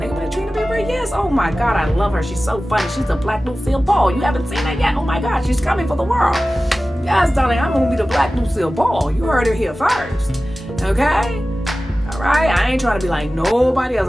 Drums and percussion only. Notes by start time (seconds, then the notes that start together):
1.89 kick
2.79 clap
3.01 kick
3.67 kick
4.57 clap
4.79 kick
5.45 kick
6.34 clap
6.56 kick
7.23 kick
8.12 clap
8.34 kick
9.01 kick, closed hi-hat
9.45 closed hi-hat
9.90 clap, closed hi-hat
10.12 kick
10.34 closed hi-hat
10.56 closed hi-hat
10.78 kick, closed hi-hat
11.23 closed hi-hat
11.67 clap, closed hi-hat
11.90 kick
12.12 closed hi-hat
12.34 closed hi-hat
12.56 kick, closed hi-hat
13.01 closed hi-hat
13.45 clap, closed hi-hat